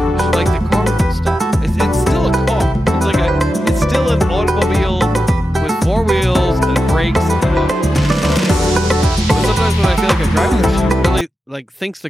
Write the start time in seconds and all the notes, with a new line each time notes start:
Already playing: E1 G3 D4 F#4 A4
0.19 G4 B4, shaker
0.33 G3 D4 F#4 A4, cross-stick, shaker
0.45 E4 G4, kick, low conga, shaker
0.61 high conga
0.72 A1 G3 D4 F#4 A4, cross-stick, high conga, low conga, shaker
0.86 G4 B4, cross-stick, shaker
0.99 E1 G4 B4, kick, shaker
1.26 E4 G4, shaker
1.40 F#4 A4, high conga, shaker
1.53 kick, low conga, shaker
1.67 E1, high conga
1.80 G3 D4 F#4 G4 A4 B4, shaker
1.93 B1, shaker
2.06 C2 G3 C4 E4 A4, kick, low conga, shaker
2.34 G4 B4, shaker
2.47 G3 C4 E4 F#4 A4, cross-stick, shaker
2.60 E4 G4, kick, low conga, shaker
2.75 high conga
2.87 E2 G3 C4 E4 F#4 A4, cross-stick, high conga, low conga, shaker
3.01 G4 B4, shaker
3.13 D2 F#3 D4 E4 C5, kick, shaker
3.28 G4 B4
3.41 A4 C5, cross-stick, shaker
3.55 high conga, shaker
3.67 kick, cross-stick, low conga, shaker
3.81 D2 B4 D5, high conga
3.94 F#3 D4 E4 B4 C5 D5, cross-stick, shaker
4.08 D2, shaker
4.21 G3 D4 F#4 A4, kick, riser, low conga, shaker
4.48 G4 B4, shaker
4.61 G3 D4 F#4 A4, cross-stick, shaker
4.74 E4 G4, kick, low conga, shaker
4.89 high conga
5.01 A1 G3 D4 F#4 A4, cross-stick, high conga, low conga, shaker
5.15 G4 B4, cross-stick, shaker
5.28 E1 G4 B4, kick, shaker
5.55 E4 G4, shaker
5.69 F#4 A4, high conga, shaker
5.82 kick, low conga, shaker
5.95 E1, high conga
6.08 G4 B4, shaker
6.22 B1, shaker
6.35 C2 G3 C4 E4 A4, kick, low conga, shaker
6.62 G4 B4, shaker
6.76 G3 C4 E4 F#4 A4, cross-stick, shaker
6.88 E4 G4, kick, low conga, shaker
7.04 high conga
7.15 E2 G3 C4 E4 F#4 A4, cross-stick, high conga, low conga, shaker
7.30 G4 B4, shaker
7.42 D2 F#3 D4 E4 C5, kick, shaker
7.57 G4 B4
7.69 A4 C5, cross-stick, shaker
7.83 D2, high conga, shaker
7.96 D3, kick, snare, low conga, shaker
8.03 snare
8.10 B4 D5, snare, high conga
8.16 snare
8.22 D2 F#3 D4 E4 B4 C5 D5, snare, shaker
8.30 snare
8.36 snare, shaker
8.43 snare
8.49 E1 G3 D4 F#4 A4, kick, crash, downlifter, low conga, shaker
8.63 high conga, shaker
8.76 G4 B4, shaker
8.90 G3 D4 F#4 A4, cross-stick, shaker
9.03 E4 G4, kick, shaker
9.17 high conga, shaker
9.29 A1 G3 D4 F#4 A4, kick, cross-stick, open hi-hat, high conga, low conga, shaker
9.44 G4 B4, cross-stick, shaker
9.56 E1 G4 B4, shaker
9.70 shaker
9.84 E4 G4, kick, shaker
9.97 F#4 A4, high conga, shaker
10.10 kick, cross-stick, clap, low conga, shaker
10.24 E1, high conga, shaker
10.37 G3 D4 F#4 G4 A4 B4, open hi-hat, shaker
10.51 B1, mid tom, shaker
10.63 C2 G3 C4 E4 A4, kick, low conga, shaker
10.78 high conga, shaker
10.91 G4 B4, shaker
11.04 G3 C4 E4 F#4 A4, kick, cross-stick, shaker
11.18 shaker